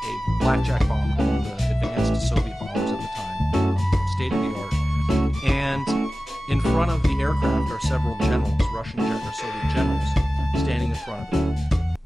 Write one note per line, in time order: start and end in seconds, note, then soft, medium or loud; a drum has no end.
0.00 0.45 B5 loud
0.00 closed hi-hat medium
0.27 0.41 A1 loud
0.27 0.33 A2 medium
0.27 0.33 E3 medium
0.40 0.79 B1 loud
0.40 0.51 G3 medium
0.40 0.56 A3 medium
0.40 0.52 A3 medium
0.40 0.56 C#4 loud
0.40 0.57 C#4 loud
0.40 0.52 C#4 medium
0.40 0.57 E4 medium
0.40 0.58 G4 medium
0.40 0.57 G4 loud
0.40 0.58 B4 loud
0.40 0.78 A5 loud
0.40 closed hi-hat medium
0.65 0.72 A2 medium
0.65 0.72 E3 medium
0.65 closed hi-hat medium
0.77 0.83 F#5 medium
0.77 kick loud
0.77 closed hi-hat medium
0.81 1.41 C#2 loud
0.81 1.15 G5 loud
0.81 cross-stick loud
1.05 1.11 A2 medium
1.05 1.11 E3 medium
1.16 1.29 G3 medium
1.16 1.34 A3 medium
1.16 1.29 A3 medium
1.16 1.29 C#4 medium
1.16 1.35 C#4 medium
1.16 1.34 C#4 loud
1.16 1.35 E4 medium
1.16 1.36 G4 medium
1.16 1.35 G4 loud
1.16 1.36 B4 loud
1.16 1.22 F5 medium
1.16 1.59 F#5 loud
1.16 closed hi-hat medium
1.43 1.50 A2 medium
1.43 1.50 E3 medium
1.43 muted clean electric guitar stroke medium
1.43 closed hi-hat soft
1.58 1.82 B1 loud
1.58 2.34 E5 loud
1.58 closed hi-hat medium
1.82 1.88 A2 medium
1.82 1.88 E3 medium
1.82 cross-stick medium
1.96 2.21 A1 medium
1.96 2.07 G3 medium
1.96 2.07 A3 medium
1.96 2.12 A3 medium
1.96 2.07 C#4 medium
1.96 2.12 C#4 loud
1.96 2.13 C#4 loud
1.96 2.13 E4 medium
1.96 2.14 G4 medium
1.96 2.13 G4 loud
1.96 2.14 B4 loud
1.96 closed hi-hat medium
2.21 2.36 B1 medium
2.21 2.27 A2 medium
2.21 2.27 E3 medium
2.21 closed hi-hat medium
2.32 2.39 F5 medium
2.32 kick loud
2.32 closed hi-hat medium
2.37 2.78 F#5 loud
2.37 cross-stick loud
2.61 2.67 A2 medium
2.61 2.67 E3 medium
2.75 2.85 G3 medium
2.75 2.90 A3 medium
2.75 2.85 A3 medium
2.75 2.91 C#4 medium
2.75 2.90 C#4 medium
2.75 2.85 C#4 medium
2.75 2.91 E4 medium
2.75 2.92 G4 medium
2.75 2.91 G4 medium
2.75 2.92 B4 loud
2.75 3.78 A5 loud
2.75 closed hi-hat medium
2.99 3.05 A2 medium
2.99 3.05 E3 medium
2.99 muted clean electric guitar stroke medium
2.99 closed hi-hat medium
3.15 closed hi-hat medium
3.39 3.45 D2 medium
3.39 3.53 D2 loud
3.39 3.45 A2 medium
3.53 4.28 F#2 medium
3.53 3.63 D3 medium
3.53 3.63 F#3 medium
3.53 3.68 A3 medium
3.53 3.69 C#4 loud
3.53 3.68 C#4 loud
3.53 3.64 C#4 medium
3.53 3.69 E4 medium
3.53 3.69 F#4 medium
3.53 3.69 F#4 loud
3.53 3.70 A4 loud
3.53 closed hi-hat medium
3.78 3.84 D2 medium
3.78 3.84 A2 medium
3.78 4.28 B5 loud
3.78 closed hi-hat medium
3.92 kick loud
3.92 cross-stick loud
3.92 closed hi-hat medium
4.18 4.23 D2 medium
4.18 4.23 A2 medium
4.31 4.41 D3 medium
4.31 4.42 F#3 medium
4.31 4.46 A3 loud
4.31 4.46 C#4 loud
4.31 4.47 C#4 medium
4.31 4.42 C#4 medium
4.31 4.47 E4 medium
4.31 4.46 F#4 loud
4.31 4.48 F#4 medium
4.31 4.48 A4 loud
4.31 5.30 C#6 loud
4.31 open hi-hat medium
4.55 4.62 F#3 medium
4.55 4.62 C#4 medium
4.55 muted clean electric guitar stroke medium
4.55 closed hi-hat soft
4.71 5.08 D2 loud
4.71 closed hi-hat medium
4.96 5.01 D2 medium
4.96 5.01 A2 medium
5.09 5.33 C#2 medium
5.09 5.19 D3 medium
5.09 5.20 F#3 medium
5.09 5.24 A3 medium
5.09 5.25 C#4 loud
5.09 5.24 C#4 medium
5.09 5.20 C#4 medium
5.09 5.25 E4 medium
5.09 5.25 F#4 loud
5.09 5.25 F#4 medium
5.09 5.25 A4 loud
5.09 closed hi-hat medium
5.33 5.40 D2 medium
5.33 5.40 A2 medium
5.33 5.52 D6 loud
5.33 closed hi-hat soft
5.48 5.92 B5 medium
5.48 kick loud
5.48 cross-stick loud
5.48 closed hi-hat medium
5.73 5.79 D2 medium
5.73 5.79 A2 medium
5.73 muted clean electric guitar stroke soft
5.87 5.97 D3 medium
5.87 5.97 F#3 medium
5.87 6.02 A3 medium
5.87 6.02 C#4 loud
5.87 5.97 C#4 medium
5.87 6.04 C#4 loud
5.87 6.04 E4 medium
5.87 6.03 F#4 medium
5.87 6.04 F#4 medium
5.87 6.04 A4 loud
5.87 6.27 C#6 loud
5.87 closed hi-hat medium
6.12 closed hi-hat medium
6.26 7.01 C#6 loud
6.26 closed hi-hat medium
6.51 6.65 A1 loud
6.51 6.57 A2 medium
6.51 6.56 E3 medium
6.64 7.03 B1 medium
6.64 6.75 G3 medium
6.64 6.80 A3 medium
6.64 6.75 A3 medium
6.64 6.81 C#4 loud
6.64 6.80 C#4 medium
6.64 6.75 C#4 medium
6.64 6.81 E4 medium
6.64 6.81 G4 medium
6.64 6.80 G4 loud
6.64 6.81 B4 loud
6.64 closed hi-hat medium
6.89 6.95 A2 medium
6.89 6.95 E3 medium
6.89 closed hi-hat medium
7.04 7.64 C#2 loud
7.04 7.85 B5 loud
7.04 kick loud
7.04 cross-stick loud
7.04 closed hi-hat loud
7.28 7.34 A2 medium
7.28 7.34 E3 medium
7.42 7.53 G3 medium
7.42 7.57 A3 medium
7.42 7.53 A3 medium
7.42 7.58 C#4 loud
7.42 7.59 C#4 medium
7.42 7.53 C#4 medium
7.42 7.59 E4 medium
7.42 7.58 G4 loud
7.42 7.59 G4 medium
7.42 7.59 B4 loud
7.42 closed hi-hat medium
7.66 7.73 A2 medium
7.66 7.73 E3 medium
7.66 muted clean electric guitar stroke medium
7.66 closed hi-hat medium
7.82 8.06 D2 loud
7.82 8.60 A5 medium
7.82 closed hi-hat medium
8.06 8.12 D2 medium
8.06 8.12 A2 medium
8.20 8.45 C#2 medium
8.20 8.31 D3 medium
8.20 8.31 F#3 medium
8.20 8.35 A3 medium
8.20 8.35 C#4 medium
8.20 8.37 C#4 loud
8.20 8.32 C#4 medium
8.20 8.37 E4 medium
8.20 8.36 F#4 loud
8.20 8.37 F#4 medium
8.20 8.37 A4 loud
8.20 closed hi-hat medium
8.45 8.52 D2 medium
8.45 8.60 D2 medium
8.45 8.52 A2 medium
8.45 closed hi-hat medium
8.59 8.78 B5 loud
8.59 kick loud
8.59 cross-stick loud
8.59 closed hi-hat medium
8.85 8.91 D2 medium
8.85 8.91 A2 medium
8.98 9.09 D3 medium
8.98 9.09 F#3 medium
8.98 9.13 A3 medium
8.98 9.14 C#4 medium
8.98 9.15 C#4 medium
8.98 9.09 C#4 medium
8.98 9.15 E4 medium
8.98 9.14 F#4 loud
8.98 9.15 F#4 medium
8.98 9.15 A4 loud
8.98 10.96 A5 loud
8.98 open hi-hat medium
9.22 9.29 D2 medium
9.22 9.29 A2 medium
9.22 muted clean electric guitar stroke medium
9.22 closed hi-hat medium
9.38 crash medium
9.62 9.68 D2 medium
9.62 9.77 D2 medium
9.62 9.68 A2 medium
9.75 10.15 C#2 medium
9.75 9.87 E3 medium
9.75 9.91 F#3 medium
9.75 9.87 F#3 medium
9.75 9.91 C#4 medium
9.75 9.93 C#4 medium
9.75 9.87 C#4 medium
9.75 9.93 E4 medium
9.75 9.92 E4 medium
9.75 9.93 F#4 medium
9.75 9.93 A4 loud
9.75 closed hi-hat medium
10.00 10.07 D2 medium
10.00 10.07 A2 medium
10.00 closed hi-hat medium
10.16 10.53 C#2 medium
10.16 kick loud
10.16 cross-stick loud
10.16 closed hi-hat medium
10.39 10.47 D2 medium
10.39 10.46 A2 medium
10.39 muted clean electric guitar stroke soft
10.54 10.93 D2 medium
10.54 10.65 E3 medium
10.54 10.69 F#3 medium
10.54 10.65 F#3 medium
10.54 10.70 C#4 medium
10.54 10.71 C#4 medium
10.54 10.65 C#4 medium
10.54 10.71 E4 medium
10.54 10.70 E4 medium
10.54 10.71 F#4 medium
10.54 10.71 A4 medium
10.54 closed hi-hat medium
10.79 10.85 F#3 medium
10.79 10.86 C#4 medium
10.79 closed hi-hat soft
10.94 11.71 F#5 medium
10.94 closed hi-hat medium
11.19 11.24 D2 medium
11.19 11.24 A2 medium
11.32 11.71 D2 medium
11.32 11.43 E3 medium
11.32 11.47 F#3 medium
11.32 11.43 F#3 medium
11.32 11.48 C#4 medium
11.32 11.43 C#4 medium
11.32 11.49 E4 medium
11.32 11.48 E4 medium
11.32 11.49 F#4 medium
11.32 11.49 A4 loud
11.32 closed hi-hat medium
11.56 11.63 D2 medium
11.56 11.63 A2 medium
11.56 closed hi-hat soft
11.71 11.96 E2 medium
11.71 11.96 F#5 medium
11.71 kick loud
11.71 cross-stick loud
11.71 closed hi-hat medium